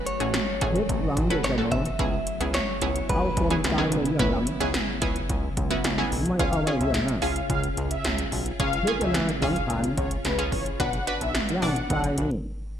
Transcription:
Already playing: string machine F#3 A3 F#4
0.06 clean electric guitar C#5, closed hi-hat
0.20 analog synth bass A1, synth pluck A3 C#4 F#4 G#4, closed hi-hat
0.34 snare, closed hi-hat
0.61 analog synth bass A1, synth pluck A3 C#4 F#4 G#4, kick, closed hi-hat
0.76 closed hi-hat
0.89 analog synth bass A1, kick, closed hi-hat
1.17 analog synth bass A1, kick, closed hi-hat
1.30 synth pluck A3 C#4 F#4 B4, closed hi-hat
1.44 analog synth bass A1, clean electric guitar C#5, snare, closed hi-hat
1.58 synth pluck A3 C#4 F#4 A4
1.71 analog synth bass B1, clean electric guitar E5, kick, closed hi-hat
1.85 closed hi-hat
1.99 analog synth bass C#2, string machine C#3 B3 E4, synth pluck B3 C#4 E4 G#4, kick, closed hi-hat
2.27 closed hi-hat
2.40 analog synth bass C#2, synth pluck B3 C#4 E4 G#4, closed hi-hat
2.54 clean electric guitar C#5, snare, closed hi-hat
2.81 analog synth bass C#2, synth pluck B3 C#4 E4 G#4, closed hi-hat
2.96 closed hi-hat
3.09 analog synth bass C#2, clean electric guitar B4, kick, closed hi-hat
3.37 analog synth bass C#2, kick, closed hi-hat
3.50 synth pluck B3 C#4 E4 G#4, closed hi-hat
3.64 analog synth bass C#2, snare, closed hi-hat
3.78 synth pluck B3 C#4 E4 G#4
3.92 analog synth bass B1, closed hi-hat
4.06 closed hi-hat
4.19 analog synth bass C#2, synth pluck B3 C#4 E4 B4, kick, closed hi-hat
4.47 closed hi-hat
4.60 analog synth bass C#2, synth pluck B3 C#4 E4 G#4, closed hi-hat
4.74 snare, closed hi-hat
5.02 analog synth bass C#2, synth pluck B3 C#4 E4 G#4, kick, closed hi-hat
5.16 closed hi-hat
5.29 analog synth bass C#2, kick, closed hi-hat
5.57 analog synth bass C#2, kick, closed hi-hat
5.70 synth pluck B3 C#4 E4 F#4, closed hi-hat
5.84 analog synth bass C#2, snare, closed hi-hat
5.98 synth pluck B3 C#4 E4 G#4
6.12 analog synth bass B1, open hi-hat
6.26 closed hi-hat
6.39 analog synth bass C#2, string machine C#3 C#4 F4 G#4, synth pluck C#4 F4 G#4, analog polysynth F5, kick, closed hi-hat
6.53 closed hi-hat
6.67 synth pluck C#4 F4 G#4, closed hi-hat
6.81 analog synth bass C#2, analog polysynth E5, closed hi-hat
6.94 snare, closed hi-hat
7.08 closed hi-hat
7.22 analog synth bass C#2, synth pluck C#4 F4 G#4, analog polysynth F5, open hi-hat
7.36 closed hi-hat
7.50 analog synth bass C#2, analog polysynth F5, kick, closed hi-hat
7.64 closed hi-hat
7.77 analog synth bass C#2, closed hi-hat
7.91 analog polysynth E5, closed hi-hat
8.05 analog synth bass C#2, snare, closed hi-hat
8.18 closed hi-hat
8.32 analog synth bass B1, open hi-hat
8.46 closed hi-hat
8.60 analog synth bass C#2, synth pluck C#4 F4 G#4, analog polysynth F5, kick, closed hi-hat
8.73 closed hi-hat
8.87 synth pluck C#4 F4 G#4, closed hi-hat
9.01 analog synth bass C#2, analog polysynth E5, closed hi-hat
9.14 snare, closed hi-hat
9.29 closed hi-hat
9.42 analog synth bass C#2, synth pluck C#4 F4 G#4, analog polysynth F5, kick, open hi-hat
9.56 closed hi-hat
9.70 analog synth bass C#2, closed hi-hat
9.84 closed hi-hat
9.97 analog synth bass C#2, analog polysynth C#5, kick, closed hi-hat
10.11 closed hi-hat
10.25 analog synth bass C#2, analog polysynth B4, snare, closed hi-hat
10.39 synth pluck C#4 F4 G#4, closed hi-hat
10.52 analog synth bass A1, analog polysynth C#5, kick, open hi-hat
10.66 closed hi-hat
10.80 analog synth bass B1, string machine B3 D4 F#4, synth pluck D4 F#4 B4, analog polysynth F#5, kick, closed hi-hat
10.93 closed hi-hat
11.07 synth pluck D4 F#4 B4, closed hi-hat
11.21 analog synth bass B1, analog polysynth E5, closed hi-hat
11.35 snare, closed hi-hat
11.49 closed hi-hat
11.62 analog synth bass B1, synth pluck D4 F#4 D5, analog polysynth F#5, open hi-hat
11.76 closed hi-hat
11.90 analog synth bass B1, analog polysynth F#5, kick, closed hi-hat
12.04 closed hi-hat
12.18 analog synth bass B1, closed hi-hat

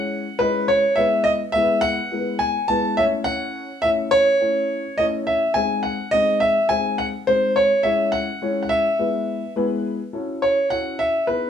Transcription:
Already playing: upright piano G#3 C#4 E4 G#4 C#5, grand piano F#5
0.39 upright piano G#3 C#4 E4 G#4 D#5, grand piano B4
0.68 grand piano C#5
0.96 upright piano G#3 B3 E4 G#4 B4, grand piano E5
1.24 grand piano D#5
1.52 upright piano G#3 B3 E4 G#4 A4, grand piano E5
1.62 upright piano B4
1.81 grand piano F#5
2.12 upright piano G#3 B3 E4 G#4 A#4
2.19 upright piano B4
2.39 grand piano G#5
2.68 upright piano G#3 B3 E4 G#4 B4, grand piano A5
2.97 upright piano A3 C#4 E4 A4 C#5, grand piano E5
3.24 grand piano F#5
3.82 upright piano A3 C#4 E4 A4 E5, grand piano E5
4.11 grand piano C#5
4.41 upright piano A3 C#4 E4 A4 C#5
4.98 upright piano A3 C#4 E4 A4 C#5, grand piano D#5
5.27 grand piano E5
5.54 upright piano G#3 C4 D#4 G#4 C5, grand piano G#5
5.83 grand piano F#5
6.11 upright piano G#3 C4 D#4 G#4 D#5, grand piano D#5
6.40 grand piano E5
6.69 upright piano G#3 C4 D#4 G#4 C5, grand piano G#5
6.98 grand piano F#5
7.27 upright piano G#3 C4 D#4 G#4 C5, grand piano C5
7.56 grand piano C#5
7.83 upright piano G#3 C#4 E4 G#4 C#5, grand piano E5
8.12 grand piano F#5
8.42 upright piano G#3 C#4 E4 G#4 C#5
8.63 grand piano F#5
8.69 grand piano E5
8.99 upright piano G#3 B3 E4 G#4 B4
9.56 upright piano G#3 B3 E4 G#4 B4
10.13 upright piano C#4 E4 F#4 A4
10.42 grand piano C#5
10.70 upright piano C#4 E4 F#4 A4, grand piano F#5
10.99 grand piano E5
11.27 upright piano B3 D#4 E4 G#4, grand piano B4

